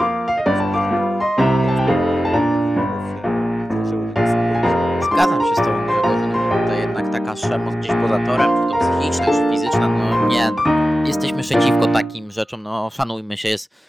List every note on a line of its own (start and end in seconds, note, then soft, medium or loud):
0.00 0.25 F3 soft
0.00 0.25 A#3 soft
0.00 0.25 F4 medium
0.00 0.26 F5 medium
0.00 0.28 D6 medium
0.28 0.36 F5 medium
0.38 0.46 D#5 medium
0.46 0.85 G1 medium
0.46 0.85 G2 medium
0.46 0.60 D5 medium
0.60 0.74 A5 medium
0.74 1.18 F5 medium
0.74 1.20 D6 medium
0.91 1.16 G3 medium
0.91 1.17 B3 soft
0.91 1.18 F4 medium
1.20 1.37 D#5 medium
1.20 1.38 C6 medium
1.38 1.78 C2 medium
1.38 1.77 C3 medium
1.38 1.64 G3 soft
1.38 1.64 C4 soft
1.38 1.65 E4 soft
1.38 1.66 E5 medium
1.38 1.67 A#5 medium
1.68 1.76 A5 medium
1.78 1.86 G5 medium
1.87 2.25 F1 medium
1.87 2.26 F2 medium
1.87 2.12 A3 soft
1.87 2.13 D#4 soft
1.87 2.13 F4 soft
1.87 2.21 A4 medium
1.87 2.24 F5 medium
2.25 2.32 A5 medium
2.33 2.69 A#2 medium
2.33 2.70 D4 medium
2.33 3.68 D5 medium
2.33 3.72 A#5 medium
2.76 3.12 G1 medium
2.76 3.12 G2 medium
3.24 3.59 A#1 medium
3.24 3.59 A#2 medium
3.70 4.05 A1 medium
3.70 4.05 A2 medium
4.16 4.53 A#1 medium
4.16 4.54 A#2 medium
4.16 4.52 F4 medium
4.16 4.51 D5 medium
4.16 4.54 F5 medium
4.55 4.63 G#5 medium
4.63 5.00 F1 medium
4.63 5.00 F2 medium
4.63 4.99 A#4 medium
4.63 4.99 F5 medium
4.63 5.01 A#5 medium
5.02 5.10 D6 medium
5.11 5.37 G#3 soft
5.11 5.37 D4 soft
5.11 5.37 F4 soft
5.11 5.39 C5 medium
5.11 5.39 C6 medium
5.40 5.57 A#4 medium
5.40 5.57 A#5 medium
5.57 5.94 A#1 medium
5.57 5.94 A#2 medium
5.57 5.84 D5 medium
5.57 5.86 D6 medium
5.88 6.03 C5 medium
5.88 6.04 C6 medium
6.03 6.40 A#1 medium
6.03 6.40 A#2 medium
6.03 6.31 A#4 medium
6.03 6.32 A#5 medium
6.34 6.50 C5 medium
6.34 6.50 C6 medium
6.51 6.87 A#1 medium
6.51 6.87 A#2 medium
6.51 7.86 G4 medium
6.51 7.86 D#5 medium
6.51 7.89 G5 medium
6.97 7.23 G3 soft
6.97 7.22 A#3 soft
6.97 7.22 D#4 soft
7.42 7.79 A#1 medium
7.42 7.80 A#2 medium
7.89 8.28 A#1 medium
7.89 8.28 A#2 medium
8.37 8.62 F3 soft
8.37 8.63 A#3 medium
8.37 8.63 D4 soft
8.37 8.71 C5 medium
8.37 8.72 F5 medium
8.37 8.74 C6 medium
8.73 9.16 A#4 medium
8.73 9.17 F5 medium
8.73 9.19 A#5 medium
8.81 9.20 F1 medium
8.81 9.20 F2 medium
9.19 9.26 F5 medium
9.27 9.53 F3 soft
9.27 9.52 A#3 medium
9.27 9.53 D4 medium
9.27 9.62 A4 medium
9.27 9.62 F5 medium
9.27 9.65 A5 medium
9.66 10.09 A#4 medium
9.66 10.09 G5 soft
9.66 10.12 A#5 medium
9.73 10.13 A#1 medium
9.73 10.13 A#2 medium
10.12 10.55 C5 medium
10.12 10.58 C6 medium
10.21 10.46 G3 soft
10.21 10.46 A#3 soft
10.21 10.46 D#4 medium
10.58 10.66 D6 medium
10.65 11.05 D#2 medium
10.65 11.05 D#3 medium
10.65 11.37 D#5 medium
10.65 11.38 A#5 medium
10.65 11.41 D#6 medium
11.11 11.37 G3 soft
11.11 11.37 A#3 soft
11.11 11.38 D#4 soft
11.53 11.86 A#2 medium
11.53 11.86 F3 medium
11.53 11.86 D4 medium
11.53 11.86 F4 medium
11.53 11.86 A#4 medium
11.53 11.87 D5 medium
11.53 11.87 D6 soft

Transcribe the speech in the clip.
jakieś uderzenie po, nad, po nadgarstkach na dwóch panów się przydarzyło, takie symboliczne. Zgadzam się z tobą Grzegorzu, no bo tutaj jednak taka przemoc gdzieś poza torem, czy to psychiczna, czy fizyczna, no nie, jesteśmy przeciwko takim rzeczom, no szanujmy się, jest